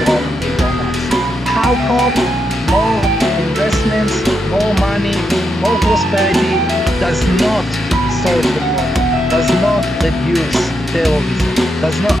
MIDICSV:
0, 0, Header, 1, 5, 480
1, 0, Start_track
1, 0, Tempo, 523560
1, 530, Time_signature, 4, 2, 24, 8
1, 11172, End_track
2, 0, Start_track
2, 0, Title_t, "Clean electric guitar"
2, 0, Program_c, 0, 27
2, 53, Note_on_c, 0, 71, 83
2, 213, Note_off_c, 0, 71, 0
2, 213, Note_on_c, 0, 74, 85
2, 367, Note_off_c, 0, 74, 0
2, 379, Note_on_c, 0, 71, 81
2, 530, Note_off_c, 0, 71, 0
2, 535, Note_on_c, 0, 68, 114
2, 845, Note_off_c, 0, 68, 0
2, 1016, Note_on_c, 0, 83, 105
2, 1169, Note_off_c, 0, 83, 0
2, 1336, Note_on_c, 0, 83, 90
2, 1489, Note_off_c, 0, 83, 0
2, 1492, Note_on_c, 0, 79, 84
2, 1647, Note_off_c, 0, 79, 0
2, 1647, Note_on_c, 0, 76, 77
2, 1805, Note_off_c, 0, 76, 0
2, 1818, Note_on_c, 0, 79, 96
2, 1970, Note_off_c, 0, 79, 0
2, 1985, Note_on_c, 0, 80, 89
2, 2291, Note_off_c, 0, 80, 0
2, 2457, Note_on_c, 0, 83, 121
2, 2610, Note_off_c, 0, 83, 0
2, 2615, Note_on_c, 0, 81, 93
2, 2769, Note_off_c, 0, 81, 0
2, 2780, Note_on_c, 0, 79, 94
2, 2932, Note_off_c, 0, 79, 0
2, 2934, Note_on_c, 0, 76, 86
2, 3089, Note_off_c, 0, 76, 0
2, 3094, Note_on_c, 0, 71, 87
2, 3247, Note_off_c, 0, 71, 0
2, 3251, Note_on_c, 0, 69, 88
2, 3394, Note_off_c, 0, 69, 0
2, 3405, Note_on_c, 0, 69, 112
2, 4813, Note_off_c, 0, 69, 0
2, 5187, Note_on_c, 0, 83, 103
2, 5336, Note_off_c, 0, 83, 0
2, 5356, Note_on_c, 0, 82, 89
2, 5501, Note_off_c, 0, 82, 0
2, 5506, Note_on_c, 0, 81, 83
2, 5648, Note_off_c, 0, 81, 0
2, 5652, Note_on_c, 0, 79, 108
2, 5808, Note_off_c, 0, 79, 0
2, 5816, Note_on_c, 0, 81, 98
2, 5970, Note_off_c, 0, 81, 0
2, 5982, Note_on_c, 0, 79, 93
2, 6133, Note_off_c, 0, 79, 0
2, 6138, Note_on_c, 0, 76, 98
2, 6291, Note_off_c, 0, 76, 0
2, 6303, Note_on_c, 0, 71, 116
2, 6763, Note_off_c, 0, 71, 0
2, 7271, Note_on_c, 0, 83, 101
2, 7417, Note_off_c, 0, 83, 0
2, 7417, Note_on_c, 0, 80, 84
2, 7586, Note_off_c, 0, 80, 0
2, 7586, Note_on_c, 0, 83, 101
2, 7749, Note_off_c, 0, 83, 0
2, 7749, Note_on_c, 0, 80, 87
2, 7895, Note_off_c, 0, 80, 0
2, 7899, Note_on_c, 0, 78, 91
2, 8052, Note_off_c, 0, 78, 0
2, 8052, Note_on_c, 0, 76, 91
2, 8204, Note_off_c, 0, 76, 0
2, 8208, Note_on_c, 0, 78, 113
2, 8364, Note_off_c, 0, 78, 0
2, 8373, Note_on_c, 0, 76, 102
2, 8515, Note_off_c, 0, 76, 0
2, 8526, Note_on_c, 0, 76, 117
2, 9457, Note_off_c, 0, 76, 0
2, 11172, End_track
3, 0, Start_track
3, 0, Title_t, "Overdriven electric guitar"
3, 0, Program_c, 1, 29
3, 57, Note_on_c, 1, 40, 83
3, 60, Note_on_c, 1, 49, 82
3, 342, Note_off_c, 1, 40, 0
3, 344, Note_off_c, 1, 49, 0
3, 384, Note_on_c, 1, 40, 85
3, 389, Note_on_c, 1, 49, 87
3, 521, Note_off_c, 1, 40, 0
3, 523, Note_off_c, 1, 49, 0
3, 541, Note_on_c, 1, 40, 76
3, 542, Note_on_c, 1, 47, 92
3, 825, Note_off_c, 1, 40, 0
3, 825, Note_off_c, 1, 47, 0
3, 865, Note_on_c, 1, 40, 74
3, 869, Note_on_c, 1, 47, 86
3, 1001, Note_off_c, 1, 40, 0
3, 1004, Note_off_c, 1, 47, 0
3, 1012, Note_on_c, 1, 40, 89
3, 1019, Note_on_c, 1, 49, 104
3, 1301, Note_off_c, 1, 40, 0
3, 1304, Note_off_c, 1, 49, 0
3, 1339, Note_on_c, 1, 40, 75
3, 1342, Note_on_c, 1, 49, 72
3, 1477, Note_off_c, 1, 40, 0
3, 1481, Note_off_c, 1, 49, 0
3, 1488, Note_on_c, 1, 40, 74
3, 1495, Note_on_c, 1, 47, 87
3, 1779, Note_off_c, 1, 40, 0
3, 1783, Note_off_c, 1, 47, 0
3, 1807, Note_on_c, 1, 40, 69
3, 1818, Note_on_c, 1, 47, 88
3, 1954, Note_off_c, 1, 40, 0
3, 1959, Note_off_c, 1, 47, 0
3, 1967, Note_on_c, 1, 40, 83
3, 1972, Note_on_c, 1, 49, 101
3, 2259, Note_off_c, 1, 40, 0
3, 2261, Note_off_c, 1, 49, 0
3, 2288, Note_on_c, 1, 40, 79
3, 2294, Note_on_c, 1, 49, 89
3, 2434, Note_off_c, 1, 40, 0
3, 2437, Note_off_c, 1, 49, 0
3, 2452, Note_on_c, 1, 45, 84
3, 2458, Note_on_c, 1, 52, 94
3, 2742, Note_off_c, 1, 45, 0
3, 2745, Note_off_c, 1, 52, 0
3, 2779, Note_on_c, 1, 45, 60
3, 2785, Note_on_c, 1, 52, 73
3, 2920, Note_off_c, 1, 45, 0
3, 2923, Note_off_c, 1, 52, 0
3, 2933, Note_on_c, 1, 45, 97
3, 2933, Note_on_c, 1, 54, 103
3, 3222, Note_off_c, 1, 45, 0
3, 3222, Note_off_c, 1, 54, 0
3, 3251, Note_on_c, 1, 45, 77
3, 3258, Note_on_c, 1, 54, 85
3, 3392, Note_off_c, 1, 45, 0
3, 3399, Note_off_c, 1, 54, 0
3, 3403, Note_on_c, 1, 45, 75
3, 3410, Note_on_c, 1, 52, 91
3, 3697, Note_off_c, 1, 45, 0
3, 3701, Note_off_c, 1, 52, 0
3, 3730, Note_on_c, 1, 45, 80
3, 3733, Note_on_c, 1, 52, 85
3, 3875, Note_off_c, 1, 45, 0
3, 3877, Note_off_c, 1, 52, 0
3, 3893, Note_on_c, 1, 45, 78
3, 3898, Note_on_c, 1, 54, 88
3, 4182, Note_off_c, 1, 45, 0
3, 4185, Note_off_c, 1, 54, 0
3, 4217, Note_on_c, 1, 54, 90
3, 4218, Note_on_c, 1, 45, 76
3, 4359, Note_off_c, 1, 54, 0
3, 4360, Note_off_c, 1, 45, 0
3, 4369, Note_on_c, 1, 52, 91
3, 4372, Note_on_c, 1, 45, 81
3, 4661, Note_off_c, 1, 52, 0
3, 4662, Note_off_c, 1, 45, 0
3, 4688, Note_on_c, 1, 45, 69
3, 4691, Note_on_c, 1, 52, 74
3, 4834, Note_off_c, 1, 45, 0
3, 4836, Note_off_c, 1, 52, 0
3, 4854, Note_on_c, 1, 45, 87
3, 4860, Note_on_c, 1, 54, 104
3, 5143, Note_off_c, 1, 45, 0
3, 5146, Note_off_c, 1, 54, 0
3, 5178, Note_on_c, 1, 45, 77
3, 5181, Note_on_c, 1, 54, 87
3, 5320, Note_off_c, 1, 45, 0
3, 5321, Note_off_c, 1, 54, 0
3, 5331, Note_on_c, 1, 45, 86
3, 5336, Note_on_c, 1, 52, 99
3, 5621, Note_off_c, 1, 45, 0
3, 5624, Note_off_c, 1, 52, 0
3, 5650, Note_on_c, 1, 45, 78
3, 5654, Note_on_c, 1, 52, 88
3, 5796, Note_off_c, 1, 45, 0
3, 5797, Note_off_c, 1, 52, 0
3, 5809, Note_on_c, 1, 45, 83
3, 5813, Note_on_c, 1, 54, 86
3, 6100, Note_off_c, 1, 45, 0
3, 6102, Note_off_c, 1, 54, 0
3, 6125, Note_on_c, 1, 45, 72
3, 6131, Note_on_c, 1, 54, 83
3, 6272, Note_off_c, 1, 45, 0
3, 6276, Note_off_c, 1, 54, 0
3, 6289, Note_on_c, 1, 40, 84
3, 6294, Note_on_c, 1, 47, 93
3, 6580, Note_off_c, 1, 40, 0
3, 6582, Note_off_c, 1, 47, 0
3, 6606, Note_on_c, 1, 40, 75
3, 6614, Note_on_c, 1, 47, 84
3, 6753, Note_off_c, 1, 40, 0
3, 6757, Note_off_c, 1, 47, 0
3, 6776, Note_on_c, 1, 40, 93
3, 6778, Note_on_c, 1, 49, 96
3, 7063, Note_off_c, 1, 40, 0
3, 7064, Note_off_c, 1, 49, 0
3, 7085, Note_on_c, 1, 40, 79
3, 7090, Note_on_c, 1, 49, 97
3, 7232, Note_off_c, 1, 40, 0
3, 7235, Note_off_c, 1, 49, 0
3, 7241, Note_on_c, 1, 40, 89
3, 7244, Note_on_c, 1, 47, 106
3, 7535, Note_off_c, 1, 40, 0
3, 7536, Note_off_c, 1, 47, 0
3, 7560, Note_on_c, 1, 40, 83
3, 7564, Note_on_c, 1, 47, 101
3, 7709, Note_off_c, 1, 40, 0
3, 7711, Note_off_c, 1, 47, 0
3, 7724, Note_on_c, 1, 40, 78
3, 7728, Note_on_c, 1, 49, 99
3, 8016, Note_off_c, 1, 40, 0
3, 8018, Note_off_c, 1, 49, 0
3, 8050, Note_on_c, 1, 40, 74
3, 8054, Note_on_c, 1, 49, 91
3, 8194, Note_off_c, 1, 40, 0
3, 8196, Note_off_c, 1, 49, 0
3, 8207, Note_on_c, 1, 40, 78
3, 8211, Note_on_c, 1, 47, 99
3, 8497, Note_off_c, 1, 40, 0
3, 8499, Note_off_c, 1, 47, 0
3, 8527, Note_on_c, 1, 40, 75
3, 8534, Note_on_c, 1, 47, 84
3, 8672, Note_off_c, 1, 40, 0
3, 8675, Note_off_c, 1, 47, 0
3, 8690, Note_on_c, 1, 40, 108
3, 8693, Note_on_c, 1, 49, 105
3, 8978, Note_off_c, 1, 40, 0
3, 8980, Note_off_c, 1, 49, 0
3, 9016, Note_on_c, 1, 40, 80
3, 9019, Note_on_c, 1, 49, 82
3, 9156, Note_off_c, 1, 40, 0
3, 9157, Note_off_c, 1, 49, 0
3, 9175, Note_on_c, 1, 40, 84
3, 9177, Note_on_c, 1, 47, 85
3, 9460, Note_off_c, 1, 40, 0
3, 9461, Note_off_c, 1, 47, 0
3, 9497, Note_on_c, 1, 40, 83
3, 9499, Note_on_c, 1, 47, 83
3, 9636, Note_off_c, 1, 40, 0
3, 9637, Note_off_c, 1, 47, 0
3, 9656, Note_on_c, 1, 40, 77
3, 9662, Note_on_c, 1, 49, 90
3, 9940, Note_off_c, 1, 40, 0
3, 9943, Note_off_c, 1, 49, 0
3, 9974, Note_on_c, 1, 40, 76
3, 9977, Note_on_c, 1, 49, 85
3, 10113, Note_off_c, 1, 40, 0
3, 10115, Note_off_c, 1, 49, 0
3, 10135, Note_on_c, 1, 47, 87
3, 10137, Note_on_c, 1, 54, 107
3, 10419, Note_off_c, 1, 47, 0
3, 10420, Note_off_c, 1, 54, 0
3, 10452, Note_on_c, 1, 47, 72
3, 10454, Note_on_c, 1, 54, 76
3, 10587, Note_off_c, 1, 47, 0
3, 10593, Note_off_c, 1, 54, 0
3, 10598, Note_on_c, 1, 47, 99
3, 10605, Note_on_c, 1, 56, 105
3, 10890, Note_off_c, 1, 47, 0
3, 10893, Note_off_c, 1, 56, 0
3, 10920, Note_on_c, 1, 47, 74
3, 10924, Note_on_c, 1, 56, 86
3, 11065, Note_off_c, 1, 47, 0
3, 11067, Note_off_c, 1, 56, 0
3, 11080, Note_on_c, 1, 47, 85
3, 11085, Note_on_c, 1, 54, 92
3, 11172, Note_off_c, 1, 47, 0
3, 11172, Note_off_c, 1, 54, 0
3, 11172, End_track
4, 0, Start_track
4, 0, Title_t, "Fingered electric bass"
4, 0, Program_c, 2, 33
4, 54, Note_on_c, 2, 38, 85
4, 336, Note_off_c, 2, 38, 0
4, 368, Note_on_c, 2, 28, 93
4, 510, Note_off_c, 2, 28, 0
4, 534, Note_on_c, 2, 28, 86
4, 958, Note_off_c, 2, 28, 0
4, 1007, Note_on_c, 2, 35, 90
4, 1434, Note_off_c, 2, 35, 0
4, 1500, Note_on_c, 2, 37, 90
4, 1922, Note_off_c, 2, 37, 0
4, 1972, Note_on_c, 2, 35, 88
4, 2397, Note_off_c, 2, 35, 0
4, 2457, Note_on_c, 2, 33, 83
4, 2880, Note_off_c, 2, 33, 0
4, 2932, Note_on_c, 2, 38, 82
4, 3358, Note_off_c, 2, 38, 0
4, 3415, Note_on_c, 2, 37, 91
4, 3839, Note_off_c, 2, 37, 0
4, 3883, Note_on_c, 2, 31, 85
4, 4172, Note_off_c, 2, 31, 0
4, 4207, Note_on_c, 2, 33, 96
4, 4351, Note_off_c, 2, 33, 0
4, 4376, Note_on_c, 2, 33, 91
4, 4799, Note_off_c, 2, 33, 0
4, 4847, Note_on_c, 2, 40, 84
4, 5275, Note_off_c, 2, 40, 0
4, 5334, Note_on_c, 2, 42, 90
4, 5758, Note_off_c, 2, 42, 0
4, 5798, Note_on_c, 2, 40, 96
4, 6229, Note_off_c, 2, 40, 0
4, 6292, Note_on_c, 2, 28, 92
4, 6716, Note_off_c, 2, 28, 0
4, 6767, Note_on_c, 2, 33, 100
4, 7194, Note_off_c, 2, 33, 0
4, 7257, Note_on_c, 2, 32, 93
4, 7679, Note_off_c, 2, 32, 0
4, 7728, Note_on_c, 2, 38, 101
4, 8013, Note_off_c, 2, 38, 0
4, 8045, Note_on_c, 2, 28, 102
4, 8188, Note_off_c, 2, 28, 0
4, 8682, Note_on_c, 2, 35, 93
4, 9109, Note_off_c, 2, 35, 0
4, 9175, Note_on_c, 2, 37, 85
4, 9596, Note_off_c, 2, 37, 0
4, 9639, Note_on_c, 2, 34, 95
4, 10066, Note_off_c, 2, 34, 0
4, 10127, Note_on_c, 2, 35, 96
4, 10550, Note_off_c, 2, 35, 0
4, 10602, Note_on_c, 2, 40, 84
4, 11026, Note_off_c, 2, 40, 0
4, 11083, Note_on_c, 2, 39, 101
4, 11172, Note_off_c, 2, 39, 0
4, 11172, End_track
5, 0, Start_track
5, 0, Title_t, "Drums"
5, 56, Note_on_c, 9, 51, 80
5, 68, Note_on_c, 9, 38, 107
5, 147, Note_off_c, 9, 51, 0
5, 160, Note_off_c, 9, 38, 0
5, 381, Note_on_c, 9, 51, 54
5, 473, Note_off_c, 9, 51, 0
5, 538, Note_on_c, 9, 36, 118
5, 538, Note_on_c, 9, 51, 83
5, 630, Note_off_c, 9, 36, 0
5, 630, Note_off_c, 9, 51, 0
5, 858, Note_on_c, 9, 51, 57
5, 950, Note_off_c, 9, 51, 0
5, 1017, Note_on_c, 9, 51, 88
5, 1030, Note_on_c, 9, 38, 113
5, 1109, Note_off_c, 9, 51, 0
5, 1121, Note_off_c, 9, 38, 0
5, 1338, Note_on_c, 9, 51, 60
5, 1429, Note_off_c, 9, 51, 0
5, 1499, Note_on_c, 9, 36, 118
5, 1500, Note_on_c, 9, 51, 97
5, 1513, Note_on_c, 9, 38, 33
5, 1591, Note_off_c, 9, 36, 0
5, 1592, Note_off_c, 9, 51, 0
5, 1604, Note_off_c, 9, 38, 0
5, 1822, Note_on_c, 9, 51, 61
5, 1913, Note_off_c, 9, 51, 0
5, 1978, Note_on_c, 9, 51, 83
5, 1991, Note_on_c, 9, 38, 118
5, 2069, Note_off_c, 9, 51, 0
5, 2082, Note_off_c, 9, 38, 0
5, 2298, Note_on_c, 9, 51, 66
5, 2390, Note_off_c, 9, 51, 0
5, 2458, Note_on_c, 9, 36, 122
5, 2460, Note_on_c, 9, 51, 92
5, 2550, Note_off_c, 9, 36, 0
5, 2551, Note_off_c, 9, 51, 0
5, 2778, Note_on_c, 9, 36, 79
5, 2780, Note_on_c, 9, 51, 62
5, 2869, Note_off_c, 9, 36, 0
5, 2871, Note_off_c, 9, 51, 0
5, 2936, Note_on_c, 9, 51, 88
5, 2949, Note_on_c, 9, 38, 116
5, 3027, Note_off_c, 9, 51, 0
5, 3040, Note_off_c, 9, 38, 0
5, 3260, Note_on_c, 9, 51, 58
5, 3352, Note_off_c, 9, 51, 0
5, 3415, Note_on_c, 9, 51, 90
5, 3416, Note_on_c, 9, 36, 120
5, 3428, Note_on_c, 9, 38, 36
5, 3507, Note_off_c, 9, 36, 0
5, 3507, Note_off_c, 9, 51, 0
5, 3520, Note_off_c, 9, 38, 0
5, 3740, Note_on_c, 9, 51, 65
5, 3753, Note_on_c, 9, 38, 32
5, 3832, Note_off_c, 9, 51, 0
5, 3845, Note_off_c, 9, 38, 0
5, 3898, Note_on_c, 9, 51, 81
5, 3911, Note_on_c, 9, 38, 116
5, 3990, Note_off_c, 9, 51, 0
5, 4003, Note_off_c, 9, 38, 0
5, 4219, Note_on_c, 9, 51, 52
5, 4310, Note_off_c, 9, 51, 0
5, 4376, Note_on_c, 9, 36, 116
5, 4376, Note_on_c, 9, 51, 84
5, 4467, Note_off_c, 9, 36, 0
5, 4468, Note_off_c, 9, 51, 0
5, 4700, Note_on_c, 9, 51, 57
5, 4713, Note_on_c, 9, 38, 35
5, 4792, Note_off_c, 9, 51, 0
5, 4805, Note_off_c, 9, 38, 0
5, 4859, Note_on_c, 9, 51, 90
5, 4872, Note_on_c, 9, 38, 120
5, 4951, Note_off_c, 9, 51, 0
5, 4963, Note_off_c, 9, 38, 0
5, 5179, Note_on_c, 9, 51, 56
5, 5271, Note_off_c, 9, 51, 0
5, 5332, Note_on_c, 9, 51, 89
5, 5334, Note_on_c, 9, 36, 121
5, 5424, Note_off_c, 9, 51, 0
5, 5426, Note_off_c, 9, 36, 0
5, 5660, Note_on_c, 9, 51, 61
5, 5673, Note_on_c, 9, 38, 35
5, 5751, Note_off_c, 9, 51, 0
5, 5764, Note_off_c, 9, 38, 0
5, 5812, Note_on_c, 9, 51, 91
5, 5825, Note_on_c, 9, 38, 115
5, 5903, Note_off_c, 9, 51, 0
5, 5916, Note_off_c, 9, 38, 0
5, 6135, Note_on_c, 9, 51, 62
5, 6227, Note_off_c, 9, 51, 0
5, 6295, Note_on_c, 9, 36, 112
5, 6296, Note_on_c, 9, 51, 89
5, 6387, Note_off_c, 9, 36, 0
5, 6388, Note_off_c, 9, 51, 0
5, 6615, Note_on_c, 9, 36, 82
5, 6617, Note_on_c, 9, 51, 63
5, 6629, Note_on_c, 9, 38, 32
5, 6706, Note_off_c, 9, 36, 0
5, 6708, Note_off_c, 9, 51, 0
5, 6721, Note_off_c, 9, 38, 0
5, 6771, Note_on_c, 9, 51, 103
5, 6784, Note_on_c, 9, 38, 127
5, 6863, Note_off_c, 9, 51, 0
5, 6876, Note_off_c, 9, 38, 0
5, 7091, Note_on_c, 9, 51, 61
5, 7183, Note_off_c, 9, 51, 0
5, 7251, Note_on_c, 9, 51, 88
5, 7255, Note_on_c, 9, 36, 115
5, 7264, Note_on_c, 9, 38, 32
5, 7342, Note_off_c, 9, 51, 0
5, 7347, Note_off_c, 9, 36, 0
5, 7355, Note_off_c, 9, 38, 0
5, 7575, Note_on_c, 9, 51, 69
5, 7588, Note_on_c, 9, 38, 33
5, 7667, Note_off_c, 9, 51, 0
5, 7679, Note_off_c, 9, 38, 0
5, 7726, Note_on_c, 9, 51, 87
5, 7739, Note_on_c, 9, 38, 108
5, 7818, Note_off_c, 9, 51, 0
5, 7831, Note_off_c, 9, 38, 0
5, 8046, Note_on_c, 9, 51, 60
5, 8138, Note_off_c, 9, 51, 0
5, 8209, Note_on_c, 9, 51, 80
5, 8212, Note_on_c, 9, 36, 125
5, 8301, Note_off_c, 9, 51, 0
5, 8304, Note_off_c, 9, 36, 0
5, 8528, Note_on_c, 9, 51, 56
5, 8619, Note_off_c, 9, 51, 0
5, 8687, Note_on_c, 9, 51, 93
5, 8700, Note_on_c, 9, 38, 124
5, 8779, Note_off_c, 9, 51, 0
5, 8792, Note_off_c, 9, 38, 0
5, 9008, Note_on_c, 9, 51, 59
5, 9100, Note_off_c, 9, 51, 0
5, 9172, Note_on_c, 9, 51, 80
5, 9173, Note_on_c, 9, 36, 122
5, 9264, Note_off_c, 9, 51, 0
5, 9265, Note_off_c, 9, 36, 0
5, 9491, Note_on_c, 9, 51, 69
5, 9582, Note_off_c, 9, 51, 0
5, 9652, Note_on_c, 9, 51, 84
5, 9665, Note_on_c, 9, 38, 116
5, 9744, Note_off_c, 9, 51, 0
5, 9757, Note_off_c, 9, 38, 0
5, 9968, Note_on_c, 9, 51, 55
5, 10060, Note_off_c, 9, 51, 0
5, 10130, Note_on_c, 9, 51, 91
5, 10131, Note_on_c, 9, 36, 118
5, 10221, Note_off_c, 9, 51, 0
5, 10223, Note_off_c, 9, 36, 0
5, 10448, Note_on_c, 9, 51, 63
5, 10449, Note_on_c, 9, 36, 73
5, 10461, Note_on_c, 9, 38, 35
5, 10540, Note_off_c, 9, 51, 0
5, 10541, Note_off_c, 9, 36, 0
5, 10552, Note_off_c, 9, 38, 0
5, 10600, Note_on_c, 9, 51, 97
5, 10613, Note_on_c, 9, 38, 114
5, 10692, Note_off_c, 9, 51, 0
5, 10705, Note_off_c, 9, 38, 0
5, 10929, Note_on_c, 9, 51, 63
5, 11021, Note_off_c, 9, 51, 0
5, 11085, Note_on_c, 9, 51, 94
5, 11089, Note_on_c, 9, 36, 117
5, 11172, Note_off_c, 9, 36, 0
5, 11172, Note_off_c, 9, 51, 0
5, 11172, End_track
0, 0, End_of_file